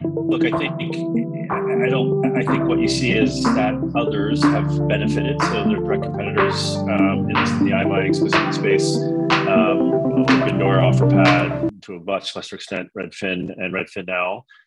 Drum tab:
CP |--x---x-|--x---x-|--x---x-|--x---x-|

CP |--x---x-|--x---x-|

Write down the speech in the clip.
Look, I think I, I don't. I think what you see is that others have benefited. So their direct competitors, um, at least in the iBuying specific space, um, Opendoor, OfferPad, to a much lesser extent, Redfin and Redfin now,